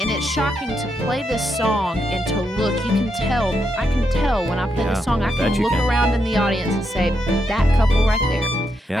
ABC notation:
X:1
M:4/4
L:1/8
Q:"Swing" 1/4=191
K:Am
V:1 name="Violin"
(3c' d' c' b g f A c e | f e d e f2 d B | c B d f e d (3e f e | d c B A ^G3 z |
z d' c' _b =b ^g e B | c A G B c B d ^d | (3e ^g b d' c' b d' z2 |]
V:2 name="Steel-string acoustic guitar"
[D,F,CDA] z [D,F,CDA] z [D,F,CDA] z [D,F,CDA] z | [D,F,CDA] z [D,F,CDA] z [D,F,CDA] z [D,F,CDA] z | [E,G,CEA] z [E,G,CEA] z [E,G,CEA] z [E,G,CEA] z | [E,B,D^G] z [E,B,DG] z [E,B,DG] z [E,B,DG] z |
[E,B,D^G] z [E,B,DG] z [E,B,DG] z [E,B,DG] z | [E,G,CEA] z [E,G,CEA] z [E,G,CEA] z [E,G,CEA] z | [E,B,D^G] z [E,B,DG] z [E,B,DG] z [E,B,DG] z |]
V:3 name="Steel-string acoustic guitar"
[D,F,CDA] z [D,F,CDA] z [D,F,CDA] z [D,F,CDA] z | [D,F,CDA] z [D,F,CDA] z [D,F,CDA] z [D,F,CDA] z | [E,G,CEA] z [E,G,CEA] z [E,G,CEA] z [E,G,CEA] z | [E,B,D^GB] z [E,B,DGB] z [E,B,DGB] z [E,B,DGB] z |
[E,B,D^GB] z [E,B,DGB] z [E,B,DGB] z [E,B,DGB] z | [E,G,CEA] z [E,G,CEA] z [E,G,CEA] z [E,G,CEA] z | [E,B,D^GB] z [E,B,DGB] z [E,B,DGB] z [E,B,DGB] z |]
V:4 name="Upright bass" clef=bass
D,,4 A,,,4 | D,,4 A,,,4 | A,,,4 E,,,4 | E,,,4 B,,,4 |
E,,,4 B,,,4 | A,,,4 E,,,4 | E,,,4 B,,,4 |]